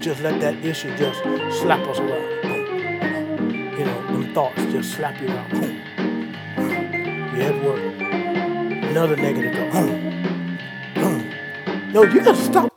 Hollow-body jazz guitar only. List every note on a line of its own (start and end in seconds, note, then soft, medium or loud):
0.30 0.51 A#3 medium
0.30 0.51 D#4 soft
0.30 0.52 G4 medium
1.24 1.35 F3 medium
1.24 1.36 C4 medium
1.24 1.36 D#4 medium
1.24 1.36 G#4 medium
1.60 1.71 F3 medium
1.60 1.71 C4 medium
1.60 1.72 D#4 medium
1.60 1.72 G#4 medium
1.97 2.07 F3 medium
1.97 2.07 C4 medium
1.97 2.08 D#4 medium
1.97 2.08 G#4 medium
3.38 3.49 G3 medium
3.38 3.49 A#3 medium
3.38 3.50 D#4 medium
4.08 4.20 G3 medium
4.08 4.20 A#3 medium
4.08 4.20 D#4 medium
4.57 4.78 G3 medium
4.57 4.78 A#3 medium
4.57 4.78 D#4 medium
5.51 5.62 G3 medium
5.51 5.63 A#3 medium
5.51 5.62 D#4 medium
6.00 6.20 G3 medium
6.00 6.20 A#3 medium
6.00 6.21 D#4 medium
6.57 6.68 G3 medium
6.57 6.68 C4 medium
6.57 6.69 D#4 medium
9.19 9.39 G3 medium
9.19 9.40 A#3 medium
9.19 9.40 D#4 medium
9.78 9.88 F3 medium
9.78 9.88 C4 medium
9.78 9.89 D#4 medium
9.78 9.89 G#4 medium
10.96 11.17 A#3 medium
10.96 11.17 D#4 medium
10.96 11.17 G4 medium
12.26 12.69 C4 medium
12.26 12.69 C5 medium